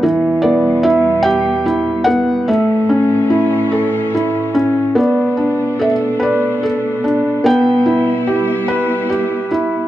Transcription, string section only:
0.00 E2 B2 G3
2.48 A2 E3 C#4
4.96 B2 A3 D4
7.47 G3 B3 E4

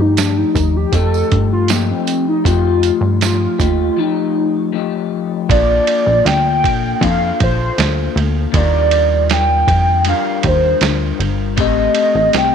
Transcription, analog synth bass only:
0.00 G2
0.55 D#2
0.92 F2
1.32 G2
2.45 F2
3.01 G2
3.59 D#2
5.49 A#1
6.06 A#1
6.25 D2
6.64 A#1
7.01 F2
7.40 A#1
7.78 D2
8.16 D2
8.54 D#2
9.68 F2
10.44 D#2
10.81 D2
11.19 G1
11.57 A1
12.15 A1
12.34 C2

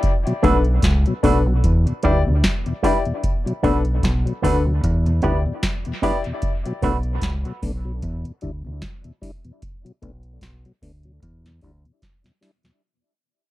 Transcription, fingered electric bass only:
0.44 B1
0.83 C#2
1.24 B1
1.65 E2
2.05 D2
2.28 D2
3.64 B1
4.04 B1
4.44 D2
4.84 E2
5.25 D2
6.83 B1
7.22 C#2
7.63 B1
8.03 E2
8.44 D2
8.66 D2
10.03 B1
10.42 B1
10.83 D2
11.23 E2
11.64 D2

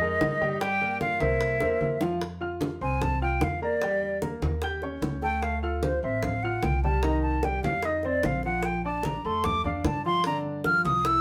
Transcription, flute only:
Already playing: D#5
0.60 G5
1.01 F5
1.20 E5
2.83 G#5
3.02 A5
3.22 G5
3.44 F5
3.63 D5
5.22 G5
5.42 F5
5.62 A4
5.83 C5
6.03 E5
6.24 F5
6.43 F#5
6.64 G5
6.83 A5
7.03 A#5
7.22 A5
7.45 G5
7.64 F5
7.85 D#5
8.06 D5
8.25 F5
8.45 F#5
8.66 G5
8.85 A5
9.05 A#5
9.26 C6
9.45 D6
9.66 F5
9.86 A5
10.05 C6
10.27 A#5
10.65 F6
10.85 D#6
11.07 E6

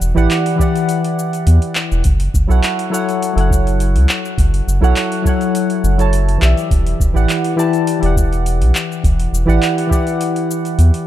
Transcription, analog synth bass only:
0.01 E1
0.17 A1
1.47 E2
1.92 E1
2.05 F#1
2.34 F#1
2.50 B1
3.36 F#1
3.95 C#2
4.38 F#1
4.68 F#1
4.82 B1
5.84 F#1
6.42 B1
6.71 E1
7.00 E1
7.16 A1
8.03 E1
8.61 B1
9.04 E1
9.33 E1
9.48 A1
10.79 E2

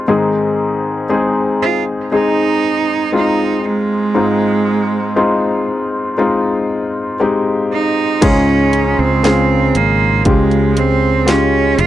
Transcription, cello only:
1.62 F4
2.13 D#4
3.17 D#4
3.68 G#3
7.73 D#4
8.23 C#4
9.00 C4
9.77 A#3
10.27 G#3
10.78 C4
11.29 C#4
11.79 F4

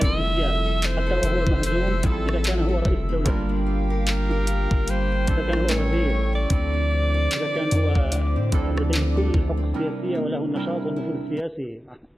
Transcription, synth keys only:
0.00 G3 C4 E4 F4 A4
2.03 G3 C4 E4 F4 G#4
2.12 A4
3.25 G3 A#3 D4 F4 A#4
5.28 G3 A#3 D4 F4 A4
5.68 G3 A3 C#4 E4 A4
6.50 F3 C4 D4 E4 A4
8.52 F3 C4 D4 E4 A4
9.73 G3 C4 D4 E4 A#4
10.54 G3 C4 D4 E4 A#4

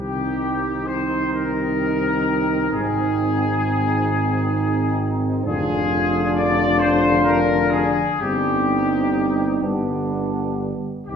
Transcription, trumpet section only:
Already playing: G4
0.87 C5
1.33 A#4
2.73 G#4
5.45 G#4
6.34 D5
6.79 C5
7.24 A#4
7.70 G#4
8.21 G4
11.07 G4

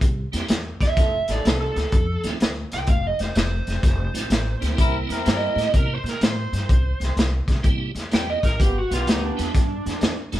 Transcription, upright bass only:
0.01 C2
0.33 E2
0.49 E2
0.81 E2
0.97 F1
1.29 A1
1.45 C2
1.76 D2
1.93 F2
2.24 D#2
2.41 D2
2.72 C2
2.88 F1
3.20 F1
3.36 F1
3.68 F1
3.83 F1
4.14 A1
4.30 A1
4.62 D2
4.79 C2
5.09 E2
5.26 G2
5.56 A2
5.75 C3
6.04 A#2
6.21 A2
6.53 G2
6.70 C2
7.00 C2
7.17 C2
7.48 C2
7.65 C2
7.95 E2
8.12 E2
8.43 A1
8.60 G1
8.91 B1
9.07 D2
9.39 E2
9.55 G2
9.86 F2
10.01 E2
10.33 E1

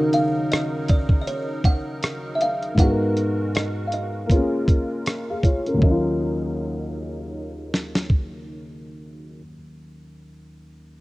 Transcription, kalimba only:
0.14 F5
0.52 D#5
0.90 D5
1.22 D#5
1.27 C#5
1.65 F#5
2.35 E5
2.42 F5
2.80 F#5
3.56 D#5
3.87 F5
3.94 D#5
4.32 C#5
5.83 D#5

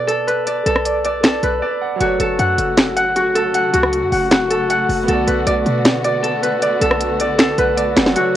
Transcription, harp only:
Already playing: F#4 B4 D5 F#5
0.07 A4
0.27 B4
0.47 D5
0.66 A4
1.05 D5
1.23 A4
1.43 B4
1.62 D5
2.01 F#4
2.20 A4
2.39 F#5
2.96 F#5
3.16 F#4
3.35 A4
3.55 F#5
3.73 F#4
4.12 F#5
4.31 F#4
4.50 A4
4.70 F#5
5.09 A4
5.27 B4
5.47 D5
6.04 D5
6.23 A4
6.43 B4
6.62 D5
6.81 A4
7.21 D5
7.38 A4
7.59 B4
7.77 D5
8.16 F#4

